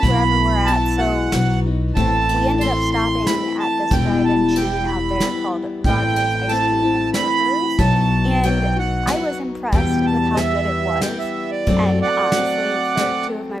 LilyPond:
<<
  \new Staff \with { instrumentName = "Accordion" } { \time 3/4 \key e \minor \tempo 4 = 93 b''4 a''8 fis''4 r8 | a''4 c'''8 c'''8 b''8 a''8 | g''8 a''8 g''8 b''4 r8 | g''4 a''4 b''4 |
a''4 g''8 fis''4 r8 | g''8 a''8 <dis'' e''>4 g''16 e''8 d''16~ | d''8 <d'' fis''>2 r8 | }
  \new Staff \with { instrumentName = "Steel-string acoustic guitar" } { \time 3/4 \key e \minor <b, e b e' fis'>4 <e b e' fis'>8 <b e' fis'>8 <fis b dis' fis'>8 <b dis' fis'>8 | <a, e a c' e'>4 <e a c' e'>4 <e a c' e'>4 | <e, b, e g b e'>4 <e g b e'>4 <e g b e'>4 | <a, e a c' e'>4 <e a c' e'>8 <a c' e'>8 <e a c' e'>4 |
<b, fis b dis' fis'>4 <fis b dis'>8 <b dis' fis'>8 <fis b dis' fis'>4 | <e, b, e g b g'>4 <e g b g'>4 <e g b g'>4 | <fis a c' fis'>4 <fis a c' fis'>4 <fis a c' fis'>4 | }
  \new Staff \with { instrumentName = "Upright bass" } { \clef bass \time 3/4 \key e \minor b,,2 b,,4 | a,,2 r4 | e,,2 r4 | a,,2 r4 |
b,,2 r4 | e,2 r4 | fis,8 r2 r8 | }
  \new DrumStaff \with { instrumentName = "Drums" } \drummode { \time 3/4 <bd cymr>4 cymr4 <cymr sn>4 | <bd cymr>8 cymr8 cymr4 <cymr sn>4 | <bd cymr>4 cymr4 <cymr sn>4 | <bd cymr>8 cymr8 cymr4 <cymr sn>4 |
<bd cymr>4 cymr4 <cymr sn>4 | <bd cymr>4 <cymr sn>4 <cymr sn>4 | <bd cymr>4 <cymr sn>4 <cymr sn>4 | }
>>